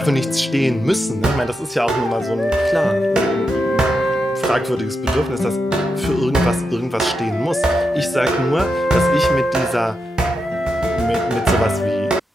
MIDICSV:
0, 0, Header, 1, 4, 480
1, 0, Start_track
1, 0, Key_signature, 0, "major"
1, 0, Tempo, 639659
1, 924, Time_signature, 4, 2, 24, 8
1, 9153, End_track
2, 0, Start_track
2, 0, Title_t, "Bansuri"
2, 0, Program_c, 0, 73
2, 0, Note_on_c, 0, 72, 78
2, 685, Note_off_c, 0, 72, 0
2, 1414, Note_on_c, 0, 81, 85
2, 1541, Note_on_c, 0, 79, 76
2, 1552, Note_off_c, 0, 81, 0
2, 1664, Note_on_c, 0, 76, 72
2, 1675, Note_off_c, 0, 79, 0
2, 1767, Note_off_c, 0, 76, 0
2, 1777, Note_on_c, 0, 74, 94
2, 2238, Note_off_c, 0, 74, 0
2, 2254, Note_on_c, 0, 74, 75
2, 2380, Note_on_c, 0, 69, 75
2, 2391, Note_off_c, 0, 74, 0
2, 2620, Note_on_c, 0, 72, 100
2, 2632, Note_off_c, 0, 69, 0
2, 3545, Note_off_c, 0, 72, 0
2, 5254, Note_on_c, 0, 81, 75
2, 5361, Note_off_c, 0, 81, 0
2, 5372, Note_on_c, 0, 79, 83
2, 5485, Note_on_c, 0, 76, 84
2, 5496, Note_off_c, 0, 79, 0
2, 5597, Note_off_c, 0, 76, 0
2, 5618, Note_on_c, 0, 74, 101
2, 6077, Note_off_c, 0, 74, 0
2, 6092, Note_on_c, 0, 74, 79
2, 6219, Note_on_c, 0, 69, 70
2, 6230, Note_off_c, 0, 74, 0
2, 6443, Note_off_c, 0, 69, 0
2, 6448, Note_on_c, 0, 72, 107
2, 7376, Note_off_c, 0, 72, 0
2, 7649, Note_on_c, 0, 77, 76
2, 7758, Note_off_c, 0, 77, 0
2, 7774, Note_on_c, 0, 76, 89
2, 8257, Note_on_c, 0, 77, 90
2, 8268, Note_off_c, 0, 76, 0
2, 8483, Note_off_c, 0, 77, 0
2, 8496, Note_on_c, 0, 79, 78
2, 8608, Note_on_c, 0, 76, 85
2, 8619, Note_off_c, 0, 79, 0
2, 8839, Note_off_c, 0, 76, 0
2, 8850, Note_on_c, 0, 74, 71
2, 9080, Note_off_c, 0, 74, 0
2, 9099, Note_on_c, 0, 74, 82
2, 9153, Note_off_c, 0, 74, 0
2, 9153, End_track
3, 0, Start_track
3, 0, Title_t, "Steel-string acoustic guitar"
3, 0, Program_c, 1, 25
3, 0, Note_on_c, 1, 45, 66
3, 0, Note_on_c, 1, 52, 60
3, 0, Note_on_c, 1, 57, 48
3, 0, Note_on_c, 1, 60, 43
3, 0, Note_on_c, 1, 64, 50
3, 0, Note_on_c, 1, 69, 57
3, 199, Note_off_c, 1, 64, 0
3, 208, Note_on_c, 1, 64, 48
3, 428, Note_off_c, 1, 57, 0
3, 437, Note_on_c, 1, 57, 46
3, 674, Note_off_c, 1, 69, 0
3, 683, Note_on_c, 1, 69, 56
3, 892, Note_off_c, 1, 57, 0
3, 894, Note_off_c, 1, 45, 0
3, 895, Note_off_c, 1, 69, 0
3, 897, Note_off_c, 1, 52, 0
3, 899, Note_off_c, 1, 60, 0
3, 899, Note_off_c, 1, 64, 0
3, 921, Note_on_c, 1, 48, 68
3, 927, Note_on_c, 1, 67, 61
3, 1648, Note_on_c, 1, 60, 49
3, 2125, Note_on_c, 1, 55, 55
3, 2364, Note_off_c, 1, 60, 0
3, 2367, Note_on_c, 1, 60, 47
3, 2368, Note_off_c, 1, 67, 0
3, 2371, Note_on_c, 1, 64, 46
3, 2378, Note_on_c, 1, 67, 55
3, 2603, Note_off_c, 1, 64, 0
3, 2612, Note_on_c, 1, 64, 57
3, 2817, Note_off_c, 1, 55, 0
3, 2821, Note_off_c, 1, 64, 0
3, 2833, Note_off_c, 1, 48, 0
3, 2841, Note_off_c, 1, 67, 0
3, 2842, Note_on_c, 1, 48, 72
3, 2850, Note_on_c, 1, 67, 68
3, 3572, Note_off_c, 1, 60, 0
3, 3575, Note_on_c, 1, 60, 54
3, 4046, Note_on_c, 1, 55, 58
3, 4279, Note_off_c, 1, 48, 0
3, 4282, Note_on_c, 1, 50, 55
3, 4521, Note_off_c, 1, 50, 0
3, 4524, Note_on_c, 1, 52, 59
3, 4737, Note_off_c, 1, 55, 0
3, 4762, Note_on_c, 1, 53, 73
3, 4765, Note_off_c, 1, 52, 0
3, 4767, Note_off_c, 1, 67, 0
3, 4770, Note_on_c, 1, 69, 59
3, 5494, Note_on_c, 1, 65, 50
3, 5973, Note_off_c, 1, 60, 0
3, 5976, Note_on_c, 1, 60, 53
3, 6202, Note_off_c, 1, 65, 0
3, 6211, Note_on_c, 1, 65, 55
3, 6442, Note_off_c, 1, 69, 0
3, 6451, Note_on_c, 1, 69, 64
3, 6659, Note_off_c, 1, 65, 0
3, 6659, Note_off_c, 1, 69, 0
3, 6661, Note_off_c, 1, 60, 0
3, 6677, Note_off_c, 1, 53, 0
3, 6686, Note_on_c, 1, 53, 73
3, 6693, Note_on_c, 1, 69, 67
3, 7404, Note_on_c, 1, 65, 50
3, 7889, Note_on_c, 1, 60, 52
3, 8124, Note_off_c, 1, 65, 0
3, 8127, Note_off_c, 1, 69, 0
3, 8131, Note_on_c, 1, 65, 48
3, 8135, Note_on_c, 1, 69, 54
3, 8355, Note_off_c, 1, 69, 0
3, 8364, Note_on_c, 1, 69, 65
3, 8575, Note_off_c, 1, 69, 0
3, 8577, Note_off_c, 1, 60, 0
3, 8578, Note_off_c, 1, 65, 0
3, 8602, Note_on_c, 1, 43, 74
3, 8604, Note_off_c, 1, 53, 0
3, 8610, Note_on_c, 1, 55, 64
3, 8615, Note_on_c, 1, 59, 55
3, 8620, Note_on_c, 1, 62, 59
3, 8625, Note_on_c, 1, 71, 71
3, 9153, Note_off_c, 1, 43, 0
3, 9153, Note_off_c, 1, 55, 0
3, 9153, Note_off_c, 1, 59, 0
3, 9153, Note_off_c, 1, 62, 0
3, 9153, Note_off_c, 1, 71, 0
3, 9153, End_track
4, 0, Start_track
4, 0, Title_t, "Cajon"
4, 930, Note_on_c, 9, 36, 88
4, 1005, Note_off_c, 9, 36, 0
4, 1053, Note_on_c, 9, 38, 23
4, 1128, Note_off_c, 9, 38, 0
4, 1412, Note_on_c, 9, 38, 70
4, 1487, Note_off_c, 9, 38, 0
4, 1652, Note_on_c, 9, 38, 21
4, 1727, Note_off_c, 9, 38, 0
4, 1892, Note_on_c, 9, 36, 70
4, 1892, Note_on_c, 9, 38, 25
4, 1967, Note_off_c, 9, 36, 0
4, 1967, Note_off_c, 9, 38, 0
4, 2371, Note_on_c, 9, 38, 81
4, 2446, Note_off_c, 9, 38, 0
4, 2610, Note_on_c, 9, 36, 51
4, 2685, Note_off_c, 9, 36, 0
4, 2734, Note_on_c, 9, 38, 23
4, 2809, Note_off_c, 9, 38, 0
4, 2843, Note_on_c, 9, 36, 93
4, 2918, Note_off_c, 9, 36, 0
4, 3328, Note_on_c, 9, 38, 80
4, 3403, Note_off_c, 9, 38, 0
4, 3571, Note_on_c, 9, 38, 23
4, 3646, Note_off_c, 9, 38, 0
4, 3807, Note_on_c, 9, 36, 91
4, 3807, Note_on_c, 9, 38, 24
4, 3882, Note_off_c, 9, 36, 0
4, 3882, Note_off_c, 9, 38, 0
4, 4293, Note_on_c, 9, 38, 76
4, 4368, Note_off_c, 9, 38, 0
4, 4530, Note_on_c, 9, 36, 54
4, 4605, Note_off_c, 9, 36, 0
4, 4649, Note_on_c, 9, 38, 25
4, 4724, Note_off_c, 9, 38, 0
4, 4764, Note_on_c, 9, 36, 99
4, 4839, Note_off_c, 9, 36, 0
4, 4886, Note_on_c, 9, 38, 24
4, 4961, Note_off_c, 9, 38, 0
4, 5252, Note_on_c, 9, 38, 83
4, 5327, Note_off_c, 9, 38, 0
4, 5493, Note_on_c, 9, 38, 24
4, 5568, Note_off_c, 9, 38, 0
4, 5731, Note_on_c, 9, 36, 91
4, 5731, Note_on_c, 9, 38, 25
4, 5806, Note_off_c, 9, 36, 0
4, 5806, Note_off_c, 9, 38, 0
4, 6203, Note_on_c, 9, 38, 82
4, 6278, Note_off_c, 9, 38, 0
4, 6449, Note_on_c, 9, 36, 58
4, 6524, Note_off_c, 9, 36, 0
4, 6570, Note_on_c, 9, 38, 22
4, 6645, Note_off_c, 9, 38, 0
4, 6684, Note_on_c, 9, 36, 93
4, 6759, Note_off_c, 9, 36, 0
4, 6929, Note_on_c, 9, 36, 65
4, 7004, Note_off_c, 9, 36, 0
4, 7164, Note_on_c, 9, 38, 84
4, 7239, Note_off_c, 9, 38, 0
4, 7405, Note_on_c, 9, 38, 26
4, 7480, Note_off_c, 9, 38, 0
4, 7523, Note_on_c, 9, 38, 24
4, 7598, Note_off_c, 9, 38, 0
4, 7641, Note_on_c, 9, 36, 82
4, 7716, Note_off_c, 9, 36, 0
4, 8003, Note_on_c, 9, 36, 52
4, 8078, Note_off_c, 9, 36, 0
4, 8124, Note_on_c, 9, 36, 55
4, 8199, Note_off_c, 9, 36, 0
4, 8241, Note_on_c, 9, 36, 59
4, 8316, Note_off_c, 9, 36, 0
4, 8362, Note_on_c, 9, 38, 67
4, 8437, Note_off_c, 9, 38, 0
4, 8485, Note_on_c, 9, 38, 69
4, 8560, Note_off_c, 9, 38, 0
4, 8607, Note_on_c, 9, 36, 100
4, 8682, Note_off_c, 9, 36, 0
4, 8724, Note_on_c, 9, 38, 27
4, 8799, Note_off_c, 9, 38, 0
4, 9085, Note_on_c, 9, 38, 83
4, 9153, Note_off_c, 9, 38, 0
4, 9153, End_track
0, 0, End_of_file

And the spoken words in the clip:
für nichts stehen müssen. Ne? Ich meine, das ist ja auch nun mal so ein, klar. Ein, ein, ein fragwürdiges Bedürfnis, dass für irgendwas irgendwas stehen muss. Ich sage nur, dass ich mit dieser, mit, mit sowas wie